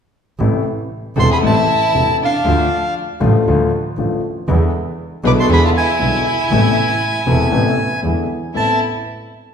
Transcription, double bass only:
0.39 0.61 A1 medium
1.17 1.38 E1 medium
1.43 1.64 A1 medium
1.93 2.15 E1 medium
2.45 2.66 D2 medium
3.21 3.43 A1 medium
3.47 3.68 D2 medium
3.97 4.18 A1 medium
4.48 4.69 E2 medium
5.24 5.45 B1 medium
5.49 5.71 E2 medium
6.00 6.21 B1 medium
6.51 6.72 A1 medium
7.27 7.48 E1 medium
7.52 7.74 A1 medium
8.04 8.25 E2 medium
8.56 8.77 A1 soft

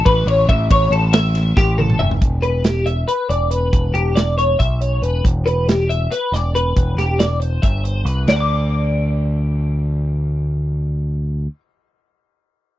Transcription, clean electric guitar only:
0.05 0.27 B4 medium
0.27 0.48 C#5 medium
0.49 0.70 E5 medium
0.71 0.92 C#5 loud
0.92 1.13 A4 medium
1.13 1.56 E5 medium
1.57 1.78 G4 medium
1.78 2.00 A4 medium
1.99 2.21 E5 medium
2.42 2.65 B4 medium
2.65 2.86 G4 medium
2.86 3.07 E5 medium
3.08 3.29 B4 medium
3.29 3.51 D5 medium
3.51 3.94 B4 medium
3.94 4.16 G4 medium
4.16 4.37 D5 medium
4.38 4.59 C#5 medium
4.59 4.81 E5 medium
4.81 5.02 C#5 medium
5.02 5.24 B4 medium
5.46 5.68 B4 medium
5.68 5.89 G4 medium
5.89 6.11 E5 medium
6.11 6.34 B4 medium
6.34 6.55 D5 medium
6.55 6.98 B4 medium
6.98 7.20 G4 medium
7.19 7.40 D5 medium
7.40 7.62 C5 medium
7.62 7.84 E5 medium
7.84 8.06 C5 medium
8.06 8.28 B4 medium
8.29 11.48 D5 medium
8.29 8.36 F#5 medium
8.36 8.40 A5 medium
8.40 11.60 D6 medium

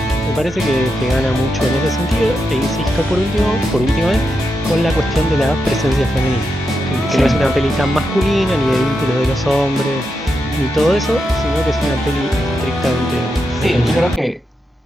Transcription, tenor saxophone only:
6.92 7.70 E4 loud
7.69 7.81 D4 medium
7.83 8.10 C4 medium
8.08 8.46 A3 medium
8.48 9.47 A3 loud
11.05 11.80 E4 loud
11.82 11.94 D4 medium
11.96 12.23 C4 medium
12.21 12.62 G3 medium
12.61 13.59 B3 loud

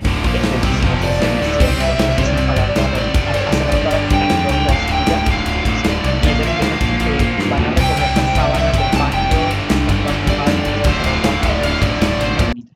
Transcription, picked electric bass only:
0.05 0.24 D1 medium
0.24 0.60 A#1 loud
0.63 0.81 C2 medium
0.83 1.19 F1 loud
1.19 1.38 A#1 loud
1.40 1.58 D1 medium
1.59 1.73 C2 loud
1.77 1.92 C2 loud
1.98 2.12 C2 medium
2.19 2.32 C2 medium
2.35 2.50 C2 medium
2.57 2.70 G1 medium
2.75 2.89 C2 medium
2.93 3.08 A1 medium
3.15 3.42 G1 loud
3.52 3.66 C2 medium
3.73 3.86 G1 medium
3.92 4.06 G1 loud
4.11 4.24 G2 loud
4.31 4.44 F2 medium
4.49 4.63 C#2 loud
4.69 4.82 D1 medium
4.88 5.01 D1 medium
5.08 5.21 D1 loud
5.26 5.40 D1 loud
5.46 5.59 D1 loud
5.65 5.79 A1 loud
5.84 5.98 D1 medium
6.04 6.17 C2 loud
6.23 6.50 A#1 loud
6.60 6.74 D2 medium
6.81 6.95 A#1 loud
7.00 7.14 A#1 loud
7.19 7.32 A#2 medium
7.38 7.51 G2 medium
7.57 7.71 D2 loud
7.78 7.91 C2 loud
7.96 8.09 C2 medium
8.14 8.28 C2 medium
8.35 8.49 C2 medium
8.55 8.68 C2 loud
8.74 8.87 G1 loud
8.93 9.06 C2 medium
9.13 9.26 F1 loud
9.32 9.58 G1 medium
9.71 9.84 C2 medium
9.88 10.02 G1 loud
10.09 10.22 G1 medium
10.27 10.40 G2 medium
10.46 10.60 F2 loud
10.65 10.85 G1 loud
10.85 10.98 D1 loud
11.04 11.18 D1 loud
11.23 11.37 D1 medium
11.44 11.57 D1 loud
11.62 11.75 D1 loud
11.82 11.95 A1 loud
11.99 12.13 D1 loud
12.17 12.32 A1 loud
12.39 12.53 A#1 loud

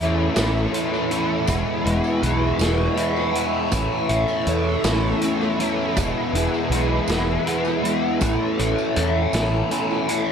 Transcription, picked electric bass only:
0.00 0.28 E2 medium
0.38 0.65 A1 medium
1.49 1.63 E1 loud
1.86 2.00 E1 medium
2.23 2.51 B1 medium
2.59 2.88 E1 medium
3.72 3.86 A1 loud
4.10 4.24 A1 medium
4.47 4.75 E2 medium
4.84 5.13 A1 medium
5.97 6.11 E1 loud
6.33 6.48 E1 medium
6.70 6.99 B1 medium
7.08 7.37 E1 medium
8.22 8.36 A1 loud
8.59 8.73 A1 medium
8.97 9.25 E2 medium
9.33 9.62 A1 medium

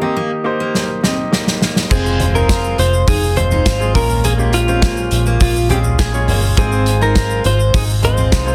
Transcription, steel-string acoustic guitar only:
0.02 0.16 C4 medium
0.17 0.30 A#3 medium
0.60 0.88 A#3 medium
1.04 1.18 C4 medium
1.63 1.76 A#3 medium
1.91 2.19 C4 loud
2.35 2.49 D#4 medium
2.50 2.78 F4 medium
2.79 2.93 F4 medium
3.08 3.22 D#4 medium
3.52 3.66 D#4 medium
3.67 4.08 F4 medium
4.25 4.52 A#3 loud
4.68 4.82 C4 medium
4.83 4.97 A#3 medium
5.27 5.54 A#3 medium
5.70 5.84 C4 medium
6.29 6.42 A#3 medium
6.58 6.85 C4 loud
7.01 7.15 D#4 medium
7.16 7.44 F4 medium
7.45 7.59 F4 medium
7.74 7.88 D#4 medium
8.18 8.31 C4 medium
8.32 8.54 D#4 medium

